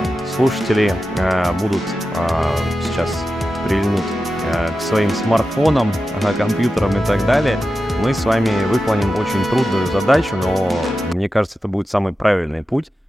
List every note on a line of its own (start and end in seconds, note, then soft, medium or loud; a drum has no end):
0.00 2.26 F#1 medium
0.00 2.25 C#3 medium
0.00 2.25 F#3 medium
0.00 2.25 A3 medium
0.00 0.29 F#4 loud
0.05 0.29 A3 medium
0.05 0.29 C#4 medium
0.05 0.29 F#4 medium
0.05 0.29 A4 medium
0.05 kick loud
0.05 closed hi-hat medium
0.05 cabasa soft
0.19 closed hi-hat soft
0.33 0.58 A3 medium
0.33 0.58 C#4 medium
0.33 0.58 F#4 medium
0.33 0.58 A4 loud
0.33 closed hi-hat medium
0.33 cabasa medium
0.47 closed hi-hat soft
0.47 cabasa soft
0.61 0.86 A3 medium
0.61 0.86 C#4 medium
0.61 0.86 F#4 medium
0.61 0.86 G#4 loud
0.61 snare loud
0.61 closed hi-hat medium
0.61 cabasa soft
0.75 closed hi-hat soft
0.89 1.14 A3 medium
0.89 1.14 C#4 medium
0.89 1.14 F#4 medium
0.89 1.14 A4 medium
0.89 kick medium
0.89 snare soft
0.89 closed hi-hat medium
0.89 cabasa medium
1.03 closed hi-hat soft
1.03 cabasa soft
1.17 1.42 A3 medium
1.17 1.42 C#4 medium
1.17 1.42 F#4 medium
1.17 1.42 A4 loud
1.17 kick loud
1.17 closed hi-hat medium
1.17 cabasa soft
1.31 closed hi-hat soft
1.45 1.57 A3 loud
1.45 1.57 C#4 medium
1.45 1.57 F#4 medium
1.45 1.57 A4 loud
1.45 kick medium
1.45 closed hi-hat soft
1.45 cabasa medium
1.59 closed hi-hat soft
1.59 cabasa soft
1.73 snare loud
1.73 closed hi-hat medium
1.73 cabasa soft
1.87 2.06 A3 loud
1.87 2.06 C#4 medium
1.87 2.06 F#4 medium
1.87 2.06 A4 loud
1.87 closed hi-hat soft
2.01 closed hi-hat medium
2.01 cabasa medium
2.15 2.26 A3 medium
2.15 2.26 C#4 medium
2.15 2.26 F#4 medium
2.15 2.26 A4 loud
2.15 closed hi-hat soft
2.15 cabasa soft
2.29 6.75 E1 medium
2.29 6.74 E3 medium
2.29 2.54 G#3 medium
2.29 6.74 G#3 medium
2.29 2.54 B3 medium
2.29 4.51 B3 medium
2.29 2.54 E4 medium
2.29 2.54 G#4 medium
2.29 3.14 G#4 loud
2.29 kick loud
2.29 closed hi-hat medium
2.29 cabasa soft
2.43 closed hi-hat soft
2.57 2.82 G#3 medium
2.57 2.82 B3 medium
2.57 2.82 E4 medium
2.57 2.82 G#4 medium
2.57 closed hi-hat medium
2.57 cabasa medium
2.71 closed hi-hat soft
2.71 cabasa soft
2.85 3.10 G#3 medium
2.85 3.10 B3 medium
2.85 3.10 E4 medium
2.85 3.10 F#4 loud
2.85 snare loud
2.85 closed hi-hat medium
2.85 cabasa soft
2.99 closed hi-hat soft
3.13 3.38 G#3 medium
3.13 3.38 B3 medium
3.13 3.85 E4 loud
3.13 3.38 E4 medium
3.13 3.38 G#4 medium
3.13 kick medium
3.13 closed hi-hat medium
3.13 cabasa medium
3.27 closed hi-hat soft
3.27 cabasa soft
3.41 3.66 G#3 medium
3.41 3.66 B3 medium
3.41 3.66 E4 medium
3.41 3.66 G#4 loud
3.41 kick loud
3.41 closed hi-hat medium
3.41 cabasa soft
3.55 closed hi-hat soft
3.69 3.94 G#3 medium
3.69 3.94 B3 medium
3.69 3.94 E4 medium
3.69 3.94 G#4 medium
3.69 kick loud
3.69 closed hi-hat soft
3.69 cabasa medium
3.83 4.25 F#4 loud
3.83 closed hi-hat soft
3.83 cabasa soft
3.97 4.22 G#3 medium
3.97 4.22 B3 medium
3.97 4.22 E4 medium
3.97 4.22 G#4 medium
3.97 snare loud
3.97 closed hi-hat medium
3.97 cabasa soft
4.11 closed hi-hat soft
4.25 4.50 G#3 medium
4.25 4.50 B3 medium
4.25 4.50 E4 medium
4.25 4.55 F#4 medium
4.25 4.50 G#4 medium
4.25 closed hi-hat medium
4.25 cabasa medium
4.39 closed hi-hat soft
4.39 cabasa soft
4.53 4.78 G#3 medium
4.53 4.78 B3 medium
4.53 6.75 C#4 medium
4.53 5.37 E4 medium
4.53 4.78 E4 medium
4.53 4.78 G#4 medium
4.53 kick loud
4.53 closed hi-hat medium
4.53 cabasa soft
4.67 closed hi-hat soft
4.81 5.06 G#3 medium
4.81 5.06 B3 medium
4.81 5.06 E4 medium
4.81 5.06 G#4 loud
4.81 closed hi-hat medium
4.81 cabasa medium
4.95 closed hi-hat soft
4.95 cabasa soft
5.09 5.34 G#3 medium
5.09 5.34 B3 medium
5.09 5.34 E4 medium
5.09 5.34 F#4 loud
5.09 snare loud
5.09 closed hi-hat medium
5.09 cabasa soft
5.23 closed hi-hat soft
5.37 5.62 G#3 medium
5.37 5.62 B3 medium
5.37 5.62 E4 medium
5.37 5.62 G#4 medium
5.37 kick medium
5.37 snare soft
5.37 closed hi-hat medium
5.37 cabasa medium
5.51 closed hi-hat soft
5.51 cabasa soft
5.66 5.90 G#3 medium
5.66 5.90 B3 medium
5.66 5.90 E4 medium
5.66 5.90 G#4 loud
5.66 kick loud
5.66 closed hi-hat medium
5.66 cabasa soft
5.80 closed hi-hat soft
5.94 6.18 G#3 medium
5.94 6.18 B3 medium
5.94 6.18 E4 medium
5.94 6.18 G#4 medium
5.94 kick medium
5.94 closed hi-hat soft
5.94 cabasa medium
6.08 closed hi-hat soft
6.08 cabasa soft
6.22 6.46 G#3 medium
6.22 6.46 B3 medium
6.22 6.46 E4 medium
6.22 6.46 G#4 medium
6.22 snare loud
6.22 closed hi-hat medium
6.22 cabasa soft
6.36 closed hi-hat soft
6.50 6.74 G#3 medium
6.50 6.74 B3 medium
6.50 6.74 E4 medium
6.50 6.74 G#4 medium
6.50 closed hi-hat medium
6.50 cabasa medium
6.64 closed hi-hat soft
6.64 cabasa soft
6.78 11.13 A1 medium
6.78 11.13 A3 medium
6.78 11.13 B3 medium
6.78 7.02 B3 medium
6.78 7.02 C#4 medium
6.78 7.02 E4 medium
6.78 7.63 E4 loud
6.78 7.02 A4 medium
6.78 kick loud
6.78 closed hi-hat medium
6.78 cabasa soft
6.92 closed hi-hat soft
7.06 7.30 B3 medium
7.06 7.31 C#4 medium
7.06 7.30 E4 medium
7.06 7.30 A4 medium
7.06 closed hi-hat medium
7.06 cabasa medium
7.20 closed hi-hat soft
7.20 cabasa soft
7.34 7.58 B3 medium
7.34 7.58 C#4 medium
7.34 7.58 E4 medium
7.34 7.58 F#4 loud
7.34 snare loud
7.34 closed hi-hat medium
7.34 cabasa soft
7.48 closed hi-hat soft
7.62 7.86 B3 medium
7.62 7.86 C#4 medium
7.62 7.86 E4 medium
7.62 8.18 G#4 loud
7.62 7.86 A4 medium
7.62 kick medium
7.62 closed hi-hat medium
7.62 cabasa medium
7.76 closed hi-hat soft
7.76 cabasa soft
7.90 8.15 B3 medium
7.90 8.14 C#4 medium
7.90 8.15 E4 medium
7.90 8.15 A4 loud
7.90 kick loud
7.90 closed hi-hat medium
7.90 cabasa soft
8.04 closed hi-hat soft
8.18 8.43 B3 medium
8.18 8.43 C#4 medium
8.18 8.43 E4 medium
8.18 8.43 A4 medium
8.18 kick loud
8.18 closed hi-hat soft
8.18 cabasa medium
8.32 closed hi-hat soft
8.32 cabasa soft
8.46 8.71 B3 medium
8.46 8.71 C#4 medium
8.46 8.71 E4 medium
8.46 8.71 A4 medium
8.46 8.98 A4 loud
8.46 snare loud
8.46 closed hi-hat medium
8.46 cabasa soft
8.60 closed hi-hat soft
8.74 8.99 B3 medium
8.74 8.99 C#4 medium
8.74 8.99 E4 medium
8.74 8.99 A4 medium
8.74 closed hi-hat medium
8.74 cabasa medium
8.88 closed hi-hat soft
8.88 cabasa soft
9.02 9.27 B3 medium
9.02 9.27 C#4 medium
9.02 9.27 E4 medium
9.02 9.27 A4 medium
9.02 10.66 B4 loud
9.02 kick loud
9.02 closed hi-hat medium
9.02 cabasa soft
9.16 closed hi-hat soft
9.30 9.55 B3 medium
9.30 9.55 C#4 medium
9.30 9.55 E4 medium
9.30 9.55 A4 loud
9.30 closed hi-hat medium
9.30 cabasa medium
9.44 closed hi-hat soft
9.44 cabasa soft
9.58 9.83 B3 medium
9.58 9.83 C#4 medium
9.58 9.83 E4 medium
9.58 9.83 F#4 loud
9.58 snare loud
9.58 closed hi-hat medium
9.58 cabasa soft
9.72 closed hi-hat soft
9.86 10.11 B3 medium
9.86 10.11 C#4 medium
9.86 10.11 E4 medium
9.86 10.11 A4 medium
9.86 kick medium
9.86 snare soft
9.86 closed hi-hat medium
9.86 cabasa medium
10.00 closed hi-hat soft
10.00 cabasa soft
10.14 10.39 B3 medium
10.14 10.39 C#4 medium
10.14 10.39 E4 medium
10.14 10.39 A4 medium
10.14 kick loud
10.14 closed hi-hat medium
10.14 cabasa soft
10.28 closed hi-hat soft
10.42 10.54 B3 loud
10.42 10.54 C#4 medium
10.42 10.54 E4 medium
10.42 10.54 A4 loud
10.42 kick medium
10.42 closed hi-hat soft
10.42 cabasa medium
10.56 closed hi-hat soft
10.56 cabasa soft
10.70 snare loud
10.70 closed hi-hat medium
10.70 cabasa soft
10.84 11.04 B3 loud
10.84 11.04 C#4 medium
10.84 11.04 E4 medium
10.84 11.04 A4 loud
10.84 clap medium
10.84 closed hi-hat soft
10.98 closed hi-hat medium
10.98 cabasa medium